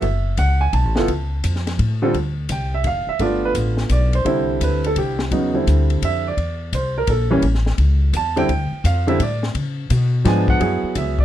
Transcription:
Already playing: E5
0.02 F#1, kick, ride
0.37 C#2 F#5, kick, hi-hat pedal, ride
0.61 G#5
0.73 B1 A5, kick, ride
0.85 A1
0.96 F#1 B3 E4 F4 A4, snare
1.08 C#2, kick, ride
1.44 F2, kick, hi-hat pedal, ride
1.55 snare
1.67 snare, ride
1.79 A2, kick, ride
2.02 D3 G3 C4 F4 A4
2.14 D2, kick, ride
2.49 C2 G5, kick, hi-hat pedal, ride
2.74 E5
2.84 F1 F5, kick, ride
3.07 E5, muted upright bass stroke
3.19 G1 A3 B3 D4 F4 D5, kick, ride
3.45 B4
3.55 A1, kick, hi-hat pedal, ride
3.77 snare
3.89 B1 D5, kick, hi-hat pedal, ride
4.13 C5, ride
4.25 C2 D3 G3 C4 E4, kick, ride
4.61 D2 B4, kick, hi-hat pedal, ride
4.84 A4, ride
4.96 C2 G4, kick, ride
5.19 snare
5.31 E2 C#3 F#3 B3 D#4, kick, ride
5.54 D3 G3 C4 E4
5.67 D2, kick, hi-hat pedal, ride
5.90 ride
6.02 F2 E5, kick, ride
6.28 D5
6.37 E2, kick, ride
6.72 C2 C5, kick, hi-hat pedal, ride
6.98 A#4
7.07 A#1 A4, kick, ride
7.30 E3 G3 A#3 C#4
7.42 A1, kick, ride
7.54 snare
7.66 snare
7.78 C#2, kick, ride
8.13 E2 A5, kick, hi-hat pedal, ride
8.36 D3 G3 C4 E4 G5, ride
8.49 D2, kick, ride
8.72 muted upright bass stroke
8.84 F2 F5, kick, hi-hat pedal, ride
9.07 D3 G3 C4 E4 E5, ride
9.19 A2 D5, kick, ride
9.43 snare
9.55 C#3, kick, ride
9.90 B2, kick, hi-hat pedal, ride
10.25 G#2 F3 G#3 B3 D4 G#5, kick, snare, ride
10.48 F#5, kick
10.60 F#2 F#3 B3 E4 G#4, kick, ride
10.83 muted upright bass stroke
10.95 C#2 E5, kick, hi-hat pedal, ride
11.19 D5, kick

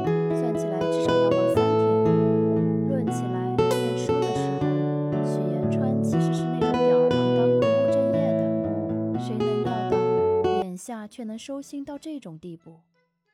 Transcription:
0.04 E3 G#4
0.30 E4
0.55 E4
0.81 B4
1.05 B2 B4
1.31 C#5
1.55 A2 A4
2.05 E3 G#4
2.56 E3
3.07 B2 F#4
3.59 F#3 A4
3.71 B4
4.09 B2 A4
4.22 F#4
4.35 C#3
4.61 D3 D4
5.12 F#3 A3
5.63 A2
6.13 E3 F#4
6.39 F#4
6.62 B3 A4
6.74 B4
7.11 B2 B4
7.62 A2 C#5
7.88 E4
8.13 E3 E4
8.64 G#2
8.89 A2
9.14 B2 F#4
9.40 G#4
9.65 F#3 F#4
9.92 A4
10.17 F#2
10.44 F#4

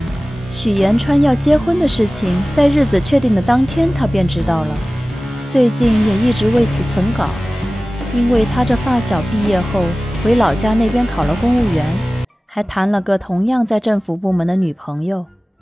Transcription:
0.07 B0 B1 B2, kick, open hi-hat
0.79 C#1 C#2 C#3, snare, open hi-hat
1.52 A1 A2 A3, kick, open hi-hat
1.88 B0 B1 B2, kick
2.23 C#1 C#2 C#3, snare, open hi-hat
2.80 snare
2.95 B0 B1 B2, kick, open hi-hat
3.67 C#1 C#2 C#3, snare, open hi-hat
4.39 A1 A2 A3, kick, open hi-hat
4.75 B0 B1 B2, kick
5.11 C#2 C#3
5.83 B0 B1 B2, kick, crash
6.55 C#1 C#2 C#3, snare, crash
7.27 F#1 F#2 F#3, kick, crash
7.63 G1 G2 G3, kick
7.99 snare, crash
8.35 C#1 C#2 C#3, kick
8.71 B0 B1 B2, kick, crash
9.43 C#1 C#2 C#3, snare, crash
10.15 F#1 F#2 F#3, kick, crash
10.50 G1 G2 G3, kick
10.87 snare, crash
11.22 C#1 C#2 C#3, kick
11.43 snare
11.58 B0 B1 B2, kick, crash

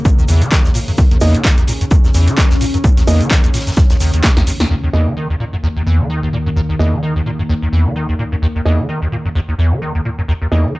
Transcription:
Already playing: D#2 C#3 A#3
0.05 D#2, kick, closed hi-hat, shaker
0.18 D#2, shaker
0.28 E2, closed hi-hat, open hi-hat, shaker
0.41 D#3, closed hi-hat, shaker
0.51 D#3, kick, snare, clap, closed hi-hat, shaker
0.65 D#2, snare, shaker
0.74 A#2, closed hi-hat, open hi-hat, shaker
0.88 F#2, open hi-hat, shaker
0.97 D#2 C#4, kick, closed hi-hat, shaker
1.11 D#2, closed hi-hat
1.21 E2 A#3 D#4 D#5, snare, closed hi-hat, open hi-hat, shaker
1.35 D#3, closed hi-hat, shaker
1.44 D#3, kick, snare, clap, closed hi-hat, shaker
1.58 D#2, closed hi-hat, shaker
1.67 A#2, closed hi-hat, open hi-hat, shaker
1.81 F#2, closed hi-hat, shaker
1.91 D#2, kick, closed hi-hat, shaker
2.04 D#2, snare, shaker
2.14 E2, snare, closed hi-hat, open hi-hat, shaker
2.27 D#3, closed hi-hat, shaker
2.37 D#3, kick, clap, closed hi-hat, shaker
2.50 D#2, snare, closed hi-hat, shaker
2.61 A#2, open hi-hat, shaker
2.74 F#2, closed hi-hat, shaker
2.84 D#2, kick, closed hi-hat, shaker
2.97 D#2, snare, closed hi-hat, shaker
3.07 E2 A#3 D#4 D#5, closed hi-hat, open hi-hat, shaker
3.21 D#3, closed hi-hat, shaker
3.30 D#3, kick, snare, clap, closed hi-hat, shaker
3.44 D#2, closed hi-hat, shaker
3.54 A#2, snare, closed hi-hat, open hi-hat, shaker
3.61 snare, closed hi-hat
3.67 F#2, snare, closed hi-hat, shaker
3.72 snare, closed hi-hat
3.77 D#2, kick, snare, shaker
3.90 D#2, snare, closed hi-hat, shaker
4.00 D#2, snare, closed hi-hat, open hi-hat, shaker
4.13 D#2, closed hi-hat, shaker
4.23 C#3, kick, snare, clap, closed hi-hat, shaker
4.37 D#2, snare, closed hi-hat, shaker
4.47 D#2, closed hi-hat, open hi-hat, shaker
4.60 D#2, snare, open hi-hat, shaker
4.70 D#2 D#3 A#3
4.83 D#2
4.93 E2 A#3 D#4 D#5
5.07 D#3
5.17 D#3
5.30 D#2
5.40 A#2
5.53 F#2
5.63 D#2
5.76 D#2
5.86 E2
6.00 D#3
6.10 D#3
6.23 D#2
6.33 A#2
6.46 F#2
6.56 D#2
6.69 D#2
6.79 E2 A#3 D#4 D#5
6.93 D#3
7.03 D#3
7.16 D#2
7.26 A#2
7.39 F#2
7.49 D#2
7.62 D#2
7.72 E2
7.86 D#3
7.96 D#3
8.09 D#2
8.19 A#2
8.32 F#2
8.42 D#2
8.55 D#2
8.65 E2 A#3 D#4 D#5
8.79 D#3
8.89 D#3
9.02 D#2
9.12 A#2
9.25 F#2
9.35 D#2
9.48 D#2
9.59 E2
9.72 D#3
9.82 D#3
9.95 D#2
10.05 A#2
10.18 F#2
10.28 D#2
10.42 D#2
10.52 E2 A#3 D#4 D#5
10.65 D#3
10.75 D#3

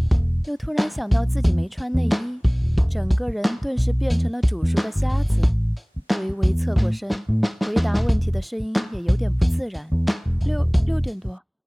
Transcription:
0.11 E1, kick, closed hi-hat
0.44 closed hi-hat
0.63 muted fingered electric bass stroke
0.78 snare, clap, closed hi-hat
0.96 muted fingered electric bass stroke
1.11 B1, kick, closed hi-hat
1.44 E2, kick, closed hi-hat
1.78 muted fingered electric bass stroke, closed hi-hat
1.94 E2
2.11 snare, clap, closed hi-hat
2.44 B1, kick, open hi-hat
2.62 D#1
2.78 E1, kick, closed hi-hat
3.11 kick, closed hi-hat
3.28 muted fingered electric bass stroke
3.44 snare, clap, closed hi-hat
3.62 muted fingered electric bass stroke
3.77 B1, closed hi-hat
4.10 E2, closed hi-hat
4.43 muted fingered electric bass stroke, kick, closed hi-hat
4.62 E2
4.76 snare, clap, closed hi-hat
4.96 G1
5.09 G1, open hi-hat
5.29 G#1
5.43 A1, kick, closed hi-hat
5.77 closed hi-hat
5.96 muted fingered electric bass stroke
6.10 snare, clap, closed hi-hat
6.29 muted fingered electric bass stroke
6.43 E2, kick, closed hi-hat
6.76 A2, kick, snare
7.10 muted fingered electric bass stroke, snare
7.29 A2
7.43 snare
7.61 snare
7.76 E2, snare
7.94 D#1, snare
8.09 E1, kick, closed hi-hat
8.42 closed hi-hat
8.60 muted fingered electric bass stroke
8.75 snare, clap, closed hi-hat
8.94 muted fingered electric bass stroke
9.08 B1, kick, closed hi-hat
9.41 E2, kick, closed hi-hat
9.74 muted fingered electric bass stroke, closed hi-hat
9.92 E2
10.07 snare, clap, closed hi-hat
10.26 E1
10.41 E1, closed hi-hat
10.58 D#1
10.74 E1, kick, closed hi-hat
11.07 closed hi-hat
11.25 muted fingered electric bass stroke

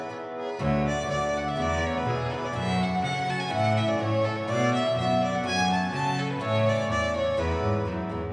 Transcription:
Already playing: B4
0.09 G#2 E3 B3 E4
0.36 G#4
0.45 B4 C#5
0.50 B4
0.59 D2 A2 D3 A3 F#4 C#5
0.79 E5
0.87 D5
1.07 D2 A2 D3 A3 F#4 D5
1.11 D5
1.33 A2 D3 A3 F#4 F#5
1.38 F#5
1.47 E5
1.56 E2 G#2 E3 B3 E4
1.60 D5
1.85 C#5
1.97 B4
2.04 G#2 B2 E3 B3 E4 G#4
2.09 G#4
2.30 G#2 E3 B3 E4 A4 B4
2.34 B4
2.44 D5
2.52 F#2 A2 F#3 C#4 F#4 E5
2.80 F#5
3.00 A2 C#3 F#3 C#4 F#4 F#5
3.27 A2 F#3 C#4 F#4 A5
3.38 G#5
3.49 A2 E3 C#4 E4 F#5
3.77 E5
3.88 D5
3.99 A2 E3 C#4 E4 C#5
4.24 A2 E3 C#4 E4 A4
4.36 C#5
4.46 B2 D3 B3 F#4 D5
4.74 E5
4.95 F#2 B2 D3 B3 F#4 E5
5.20 B2 D3 B3 F#4 D5
5.35 F#5
5.43 F#2 A2 F#3 C#4 F#4 G#5
5.71 A5
5.91 A2 C#3 F#3 C#4 F#4 A5
6.17 A2 F#3 C#4 F#4 A4
6.30 B4
6.40 A2 E3 C#4 E4 C#5
6.69 D5
6.89 E2 A2 E3 C#4 E4 D5
7.15 A2 E3 C#4 E4 C#5
7.37 E2 G#2 E3 B3 E4 B4
7.63 G#2
7.85 F#2 G#2 E3 B3 E4
8.09 E2 G#2 E3 B3 E4

